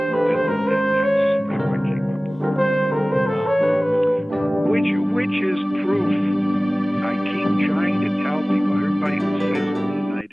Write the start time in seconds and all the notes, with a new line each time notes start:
Already playing: E3 A3 D4 G4 C5
0.09 E3 A3 D4 G4 B4
0.14 A4, muted fingered electric bass stroke
0.34 G1 C5
0.45 D#3 G#3 C#4 F#4 A#4
0.49 G#1
0.68 C5
1.03 C#5
1.19 muted fingered electric bass stroke
1.39 G#1
1.49 D3 G3 C4 F4
1.53 C2 A4
1.60 A#4
2.40 D3 G3 C4 F4 A#4
2.57 C5
2.89 D3 G3 C4 F4 A4 A#4, muted fingered electric bass stroke
3.12 C2 C5
3.26 A1 A4
3.47 C#5
3.59 E3 A3 D4 G4 B4
3.82 B4
4.18 A1
4.29 F#1 E3 A3 D4 G4
4.33 D5
4.53 G1
4.65 A1 G3 B3 D4 G4 D5
5.72 muted fingered electric bass stroke
5.93 A1
6.05 G3 B3 D4
7.44 A1 G3 B3 D4
8.49 G3 B3 D4, muted fingered electric bass stroke
8.72 A1
9.05 D4 F#4
9.20 E4 G4
9.40 G4 B4
9.55 F#4 A4
9.75 E4 G4